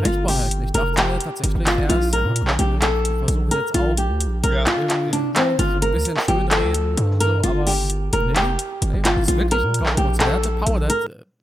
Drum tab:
HH |x-o-x-x-x-x-x-x-|x-x-x-x-x-x-x-x-|x-x-x-x-x-x-x-x-|x-x-x-x-x-x-x-x-|
CP |--------x-----x-|-----x--x-------|--------x-x---x-|-----x--x-------|

HH |x-o-x-x-x-x-x-x-|x-x-x-x-x-x-x-x-|
CP |--------x-----x-|-----x--x-------|